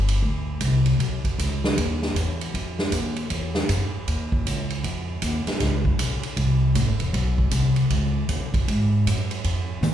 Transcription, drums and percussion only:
0.08 ride
0.23 kick
0.61 kick, hi-hat pedal, ride
0.86 ride
1.00 kick, ride
1.24 kick, ride
1.39 kick, hi-hat pedal, ride
1.64 snare
1.77 kick, ride
2.02 snare
2.16 kick, hi-hat pedal, ride
2.41 ride
2.54 kick, ride
2.79 snare
2.92 kick, hi-hat pedal, ride
3.16 ride
3.30 kick, ride
3.55 snare
3.69 kick, hi-hat pedal, ride
4.08 kick, ride
4.32 kick
4.46 kick, hi-hat pedal, ride
4.70 ride
4.84 kick, ride
5.22 kick, hi-hat pedal, ride
5.47 snare, ride
5.60 kick, snare, ride
5.85 kick
5.99 kick, hi-hat pedal, ride
6.23 ride
6.37 kick, ride
6.75 kick, hi-hat pedal, ride
7.00 ride
7.14 kick, ride
7.38 kick
7.51 kick, hi-hat pedal, ride
7.76 ride
7.90 kick, ride
8.29 kick, hi-hat pedal, ride
8.54 kick, ride
8.68 kick, ride
9.07 kick, hi-hat pedal, ride
9.31 ride
9.44 kick, ride
9.83 hi-hat pedal, high tom

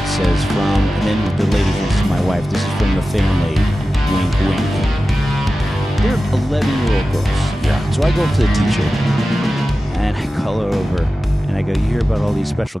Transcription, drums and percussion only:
0.24 kick, crash
0.50 snare, crash
0.75 kick, crash
1.01 snare
1.26 mid tom
1.39 snare
1.51 kick, crash
1.90 kick
2.03 open hi-hat
2.17 snare
2.54 snare, open hi-hat
2.80 kick
3.06 open hi-hat
3.18 kick
3.56 kick, open hi-hat
3.95 kick
4.07 open hi-hat
4.20 snare
4.33 kick
4.58 snare, open hi-hat
4.84 kick
5.09 kick, open hi-hat
5.47 kick
5.60 kick, open hi-hat
5.98 kick
6.10 open hi-hat
6.61 snare, open hi-hat
6.87 kick
7.13 open hi-hat
7.26 kick
7.64 kick, open hi-hat
8.02 kick
8.16 open hi-hat
8.28 snare
8.41 kick
8.66 snare
8.80 snare
8.93 snare
9.06 snare
9.18 snare
9.31 snare
9.44 snare
9.57 snare
9.69 kick, crash
9.95 kick
10.21 open hi-hat
10.72 snare, open hi-hat
10.98 kick
11.24 kick, open hi-hat
11.75 kick, open hi-hat
12.01 kick
12.15 snare
12.27 open hi-hat

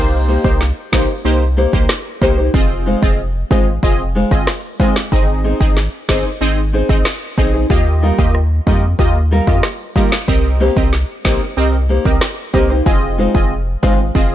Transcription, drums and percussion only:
0.44 kick
0.61 snare
0.93 kick, snare
1.73 kick
1.89 cross-stick, snare
2.22 kick
2.54 kick
3.03 kick
3.51 kick
3.83 kick
4.31 kick
4.47 cross-stick, snare
4.80 kick
4.96 snare
5.12 kick
5.61 kick
5.77 snare
6.09 kick, snare
6.89 kick
7.05 cross-stick, snare
7.38 kick
7.70 kick
8.19 kick
8.35 cross-stick
8.67 kick
8.99 kick
9.47 kick
9.63 cross-stick, snare
9.96 kick
10.12 snare
10.28 kick
10.77 kick
10.93 snare
11.25 kick, snare
12.05 kick
12.21 cross-stick, snare
12.54 kick
12.86 kick
13.35 kick
13.83 kick
14.15 kick

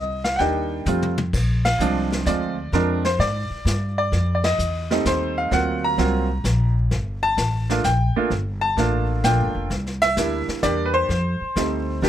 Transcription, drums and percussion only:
0.24 snare
0.39 snare
0.86 hi-hat pedal, mid tom
1.02 mid tom
1.18 mid tom
1.33 brush sweep, kick, snare, crash
1.65 snare, ride
1.80 hi-hat pedal
2.12 snare
2.26 snare, hi-hat pedal
2.73 brush sweep, snare
3.05 snare
3.20 snare
3.66 snare, hi-hat pedal
4.13 brush sweep, snare
4.44 snare, ride
4.59 hi-hat pedal
4.91 snare
5.06 snare, hi-hat pedal
5.52 brush sweep, snare
5.98 snare
6.45 snare, hi-hat pedal
6.91 brush sweep, snare
7.38 snare, hi-hat pedal
7.70 snare
7.84 snare, hi-hat pedal
8.31 brush sweep, snare
8.77 snare
9.24 snare, hi-hat pedal
9.71 brush sweep, snare
9.86 snare
10.02 snare
10.17 snare, hi-hat pedal
10.49 snare
10.63 snare, hi-hat pedal
11.10 brush sweep, snare
11.56 snare, hi-hat pedal
12.03 snare

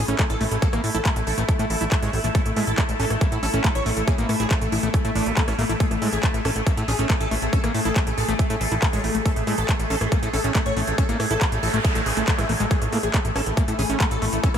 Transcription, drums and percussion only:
0.08 closed hi-hat
0.19 kick, cross-stick, clap, closed hi-hat
0.30 closed hi-hat
0.41 open hi-hat
0.51 closed hi-hat
0.62 kick, closed hi-hat
0.73 cross-stick, closed hi-hat
0.84 open hi-hat
0.95 closed hi-hat
1.05 kick, clap, closed hi-hat
1.16 closed hi-hat
1.27 open hi-hat
1.38 cross-stick, closed hi-hat
1.49 kick, closed hi-hat
1.59 closed hi-hat
1.70 open hi-hat
1.81 closed hi-hat
1.92 kick, cross-stick, clap, closed hi-hat
2.02 closed hi-hat
2.13 open hi-hat
2.24 closed hi-hat
2.35 kick, closed hi-hat
2.46 closed hi-hat
2.56 cross-stick, open hi-hat
2.67 closed hi-hat
2.78 kick, clap, closed hi-hat
2.89 closed hi-hat
3.00 open hi-hat
3.10 cross-stick, closed hi-hat
3.21 kick, closed hi-hat
3.32 closed hi-hat
3.43 open hi-hat
3.54 closed hi-hat
3.64 kick, clap, closed hi-hat
3.75 cross-stick, closed hi-hat
3.86 open hi-hat
3.97 closed hi-hat
4.08 kick, closed hi-hat
4.18 closed hi-hat
4.29 cross-stick, open hi-hat
4.40 closed hi-hat
4.51 kick, clap, closed hi-hat
4.62 closed hi-hat
4.72 open hi-hat
4.83 closed hi-hat
4.94 kick, cross-stick, closed hi-hat
5.05 closed hi-hat
5.15 open hi-hat
5.26 closed hi-hat
5.37 kick, clap, closed hi-hat
5.48 cross-stick, closed hi-hat
5.59 open hi-hat
5.69 closed hi-hat
5.80 kick, closed hi-hat
5.91 cross-stick, closed hi-hat
6.02 open hi-hat
6.13 closed hi-hat
6.23 kick, clap, closed hi-hat
6.34 closed hi-hat
6.45 cross-stick, open hi-hat
6.56 closed hi-hat
6.67 kick, closed hi-hat
6.77 closed hi-hat
6.88 open hi-hat
6.99 closed hi-hat
7.10 kick, cross-stick, clap, closed hi-hat
7.21 closed hi-hat
7.31 open hi-hat
7.42 closed hi-hat
7.53 kick, closed hi-hat
7.64 cross-stick, closed hi-hat
7.74 open hi-hat
7.85 closed hi-hat
7.96 kick, clap, closed hi-hat
8.07 closed hi-hat
8.18 open hi-hat
8.28 cross-stick, closed hi-hat
8.39 kick, closed hi-hat
8.50 closed hi-hat
8.61 open hi-hat
8.72 closed hi-hat
8.82 kick, cross-stick, clap, closed hi-hat
8.93 closed hi-hat
9.04 open hi-hat
9.15 closed hi-hat
9.26 kick, closed hi-hat
9.36 closed hi-hat
9.47 cross-stick, open hi-hat
9.58 closed hi-hat
9.69 kick, clap, closed hi-hat
9.80 closed hi-hat
9.90 open hi-hat
10.01 cross-stick, closed hi-hat
10.12 kick, closed hi-hat
10.23 closed hi-hat
10.33 open hi-hat
10.44 closed hi-hat
10.55 kick, clap, closed hi-hat
10.66 cross-stick, closed hi-hat
10.77 open hi-hat
10.87 closed hi-hat
10.98 kick, closed hi-hat
11.09 closed hi-hat
11.20 cross-stick, open hi-hat
11.31 closed hi-hat
11.41 kick, clap, closed hi-hat
11.52 closed hi-hat
11.63 open hi-hat
11.74 closed hi-hat
11.85 kick, cross-stick, closed hi-hat
11.95 closed hi-hat
12.06 open hi-hat
12.17 closed hi-hat
12.28 kick, clap, closed hi-hat
12.38 cross-stick, closed hi-hat
12.49 open hi-hat
12.60 closed hi-hat
12.71 kick, closed hi-hat
12.82 cross-stick, closed hi-hat
12.92 open hi-hat
13.03 closed hi-hat
13.14 kick, clap, closed hi-hat
13.25 closed hi-hat
13.36 cross-stick, open hi-hat
13.46 closed hi-hat
13.57 kick, closed hi-hat
13.68 closed hi-hat
13.79 open hi-hat
13.90 closed hi-hat
14.00 kick, cross-stick, clap, closed hi-hat
14.11 closed hi-hat
14.22 open hi-hat
14.33 closed hi-hat
14.44 kick, closed hi-hat
14.54 cross-stick, closed hi-hat

